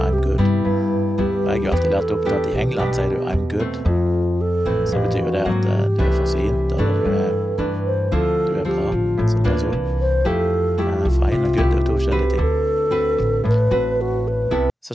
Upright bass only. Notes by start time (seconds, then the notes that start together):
Already playing: C2
0.39 G2
0.65 G2
1.18 D2
1.72 E2
2.52 B1
2.78 B1
3.33 E2
3.86 F2
4.65 A1
4.92 A1
5.45 G#2
5.99 C2
6.79 G2
7.05 G2
7.59 G2
8.12 D2
8.92 A1
9.19 A1
9.45 D2
9.72 C2
10.26 F2
11.05 C2
11.32 C2
11.58 C2
12.39 D2
13.18 A1
13.45 A1
13.71 A1
14.51 C2